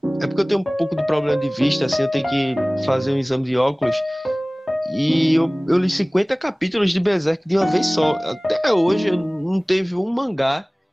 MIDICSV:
0, 0, Header, 1, 2, 480
1, 0, Start_track
1, 0, Tempo, 631579
1, 26, Time_signature, 4, 2, 24, 8
1, 7655, End_track
2, 0, Start_track
2, 0, Title_t, "Upright piano"
2, 0, Program_c, 0, 0
2, 23, Note_on_c, 0, 51, 53
2, 25, Note_on_c, 0, 54, 49
2, 30, Note_on_c, 0, 61, 60
2, 369, Note_off_c, 0, 51, 0
2, 370, Note_off_c, 0, 54, 0
2, 373, Note_off_c, 0, 61, 0
2, 500, Note_on_c, 0, 73, 92
2, 726, Note_off_c, 0, 73, 0
2, 741, Note_on_c, 0, 75, 81
2, 979, Note_on_c, 0, 72, 90
2, 991, Note_off_c, 0, 75, 0
2, 1218, Note_on_c, 0, 51, 50
2, 1221, Note_on_c, 0, 54, 42
2, 1223, Note_on_c, 0, 73, 79
2, 1226, Note_on_c, 0, 61, 50
2, 1230, Note_off_c, 0, 72, 0
2, 1438, Note_off_c, 0, 51, 0
2, 1439, Note_off_c, 0, 54, 0
2, 1442, Note_off_c, 0, 61, 0
2, 1448, Note_off_c, 0, 73, 0
2, 1462, Note_on_c, 0, 75, 105
2, 1622, Note_off_c, 0, 75, 0
2, 1622, Note_on_c, 0, 73, 72
2, 1705, Note_on_c, 0, 77, 100
2, 1710, Note_off_c, 0, 73, 0
2, 1929, Note_off_c, 0, 77, 0
2, 1944, Note_on_c, 0, 44, 51
2, 1948, Note_on_c, 0, 54, 46
2, 1953, Note_on_c, 0, 60, 57
2, 1953, Note_on_c, 0, 75, 93
2, 2173, Note_off_c, 0, 75, 0
2, 2190, Note_on_c, 0, 72, 75
2, 2290, Note_off_c, 0, 44, 0
2, 2292, Note_off_c, 0, 54, 0
2, 2294, Note_off_c, 0, 60, 0
2, 2411, Note_off_c, 0, 72, 0
2, 2907, Note_on_c, 0, 75, 112
2, 3204, Note_off_c, 0, 75, 0
2, 3230, Note_on_c, 0, 72, 88
2, 3553, Note_on_c, 0, 75, 79
2, 3558, Note_off_c, 0, 72, 0
2, 3864, Note_on_c, 0, 49, 60
2, 3868, Note_on_c, 0, 53, 47
2, 3872, Note_on_c, 0, 60, 58
2, 4239, Note_off_c, 0, 75, 0
2, 4555, Note_off_c, 0, 49, 0
2, 4556, Note_off_c, 0, 53, 0
2, 4558, Note_off_c, 0, 60, 0
2, 5783, Note_on_c, 0, 53, 50
2, 5788, Note_on_c, 0, 57, 49
2, 5788, Note_on_c, 0, 78, 107
2, 5794, Note_on_c, 0, 63, 61
2, 6085, Note_off_c, 0, 78, 0
2, 6098, Note_on_c, 0, 77, 97
2, 6129, Note_off_c, 0, 53, 0
2, 6132, Note_off_c, 0, 57, 0
2, 6135, Note_off_c, 0, 63, 0
2, 6418, Note_on_c, 0, 75, 82
2, 6432, Note_off_c, 0, 77, 0
2, 6744, Note_on_c, 0, 53, 49
2, 6748, Note_on_c, 0, 57, 52
2, 6751, Note_on_c, 0, 63, 62
2, 6961, Note_off_c, 0, 53, 0
2, 6963, Note_off_c, 0, 57, 0
2, 6964, Note_off_c, 0, 63, 0
2, 7112, Note_off_c, 0, 75, 0
2, 7655, End_track
0, 0, End_of_file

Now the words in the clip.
É porque eu tenho um pouco de problema de vista, assim, eu tenho que fazer um exame de óculos. E eu, eu li 50 capítulos de Berserk de uma vez só. Até hoje eu não teve um mangá